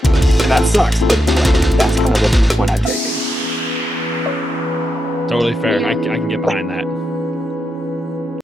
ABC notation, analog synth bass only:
X:1
M:4/4
L:1/16
Q:1/4=171
K:C#m
V:1 name="Analog synth bass" clef=bass
=D,,3 A,,,3 A,,,6 D,,4 | =D,,3 A,,,3 A,,,4 A,,,4 A,,,2 | z16 | z16 |
z16 | z16 |]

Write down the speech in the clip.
and that sucks. But like that's kind of the viewpoint I'm taking. totally fair. Yeah. I, c- I can get behind that.